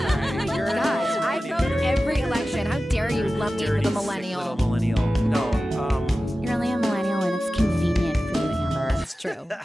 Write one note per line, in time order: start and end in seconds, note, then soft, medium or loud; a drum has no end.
0.00 0.08 A3 medium
0.00 0.11 B3 medium
0.00 0.09 C#4 medium
0.00 0.10 E4 medium
0.00 0.11 G#5 medium
0.07 0.58 F#1 loud
0.07 1.55 F#3 medium
0.07 1.56 A3 medium
0.07 1.56 C#4 medium
0.07 1.57 E4 medium
0.07 1.57 G#4 medium
0.07 kick loud
0.07 closed hi-hat medium
0.07 low conga medium
0.07 shaker medium
0.27 muted conga soft
0.27 shaker medium
0.46 1.56 E5 loud
0.46 closed hi-hat medium
0.46 high conga medium
0.46 shaker soft
0.66 shaker soft
0.84 snare loud
0.84 closed hi-hat medium
0.84 muted conga soft
0.84 shaker medium
1.03 snare soft
1.03 muted conga soft
1.03 shaker soft
1.22 closed hi-hat medium
1.41 closed hi-hat soft
1.41 shaker medium
1.58 1.91 E1 medium
1.58 3.06 F#3 medium
1.58 3.06 B3 medium
1.58 3.06 D4 medium
1.58 3.07 E4 medium
1.58 1.67 G4 medium
1.58 kick medium
1.58 closed hi-hat medium
1.58 muted conga soft
1.58 high conga medium
1.58 low conga medium
1.58 shaker medium
1.62 2.19 C#5 loud
1.68 3.11 G#4 medium
1.78 shaker medium
1.96 muted fingered electric bass stroke soft
1.96 kick medium
1.96 closed hi-hat medium
1.96 high conga medium
2.15 2.32 F#1 medium
2.15 2.95 B4 medium
2.15 kick medium
2.15 closed hi-hat medium
2.15 shaker soft
2.34 muted fingered electric bass stroke soft
2.34 snare loud
2.34 closed hi-hat medium
2.34 muted conga soft
2.34 shaker medium
2.52 2.70 E1 medium
2.52 muted conga soft
2.52 high conga medium
2.52 shaker soft
2.71 closed hi-hat medium
2.71 low conga medium
2.91 3.07 F1 medium
2.91 4.42 A4 medium
2.91 kick medium
2.91 shaker soft
3.08 3.42 F#1 medium
3.08 4.56 F#3 medium
3.08 4.56 A3 medium
3.08 4.57 C#4 medium
3.08 4.57 E4 medium
3.08 closed hi-hat medium
3.08 muted conga soft
3.08 low conga medium
3.08 shaker medium
3.12 4.58 G#5 medium
3.28 muted conga soft
3.28 shaker medium
3.46 closed hi-hat medium
3.46 high conga medium
3.46 shaker soft
3.66 3.82 G#1 medium
3.66 shaker soft
3.84 snare loud
3.84 closed hi-hat medium
3.84 shaker medium
4.04 snare soft
4.04 muted conga soft
4.04 shaker soft
4.22 open hi-hat soft
4.41 closed hi-hat soft
4.41 shaker soft
4.58 4.91 A1 loud
4.58 6.06 A3 medium
4.58 6.06 B3 medium
4.58 6.07 C#4 medium
4.58 6.07 E4 medium
4.58 kick medium
4.58 closed hi-hat medium
4.58 muted conga soft
4.58 high conga medium
4.58 low conga medium
4.58 shaker medium
4.79 shaker medium
4.96 5.13 A1 medium
4.96 5.33 G#4 medium
4.96 5.32 B4 medium
4.96 5.32 G#5 medium
4.96 kick medium
4.96 closed hi-hat medium
4.96 high conga medium
5.15 5.32 A2 medium
5.15 kick loud
5.15 closed hi-hat medium
5.15 shaker soft
5.34 5.52 A4 medium
5.34 5.52 C#5 medium
5.34 5.69 F#5 medium
5.34 muted fingered electric bass stroke soft
5.34 snare loud
5.34 closed hi-hat medium
5.34 shaker medium
5.52 5.69 F#2 medium
5.52 6.07 F#4 medium
5.52 6.07 A4 medium
5.52 kick loud
5.52 muted conga soft
5.52 high conga medium
5.52 shaker soft
5.71 6.06 E5 medium
5.71 closed hi-hat medium
5.71 low conga medium
5.90 6.07 F1 medium
5.90 kick medium
5.90 shaker soft
6.08 6.57 F#1 loud
6.08 7.55 F#3 medium
6.08 7.56 A3 medium
6.08 7.56 C#4 medium
6.08 7.57 E4 medium
6.08 7.57 G#4 medium
6.08 kick loud
6.08 closed hi-hat medium
6.08 muted conga soft
6.08 low conga medium
6.08 shaker medium
6.28 muted conga soft
6.28 shaker medium
6.46 7.62 C#5 medium
6.46 closed hi-hat medium
6.46 high conga medium
6.46 shaker soft
6.65 shaker soft
6.83 snare loud
6.83 closed hi-hat medium
6.83 muted conga soft
6.83 shaker medium
7.03 muted conga soft
7.03 shaker soft
7.21 closed hi-hat medium
7.40 closed hi-hat soft
7.40 shaker soft
7.57 7.91 E1 loud
7.57 9.04 F#3 medium
7.57 9.04 B3 medium
7.57 9.04 D4 medium
7.57 9.04 E4 medium
7.57 7.67 G4 medium
7.57 8.36 D5 medium
7.57 kick medium
7.57 closed hi-hat medium
7.57 muted conga soft
7.57 high conga medium
7.57 low conga medium
7.57 shaker medium
7.68 9.04 G#4 medium
7.77 shaker medium
7.95 muted fingered electric bass stroke soft
7.95 kick medium
7.95 closed hi-hat medium
7.95 high conga medium
8.15 8.31 F#1 medium
8.15 kick loud
8.15 closed hi-hat medium
8.15 shaker soft
8.33 9.04 E5 loud
8.33 muted fingered electric bass stroke soft
8.33 snare loud
8.33 closed hi-hat medium
8.33 muted conga soft
8.33 shaker medium
8.51 8.68 E1 medium
8.51 high conga medium
8.51 shaker soft
8.71 closed hi-hat medium
8.71 low conga medium
8.90 9.04 F1 medium
8.90 kick medium
8.90 shaker soft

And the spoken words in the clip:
Sorry, you're a God, I vote You're- every election. How dare you you're lump me in with dirty, a sick millennial? little millennial. No, um, You're only a millennial, and it's convenient for you, Amber. That's true.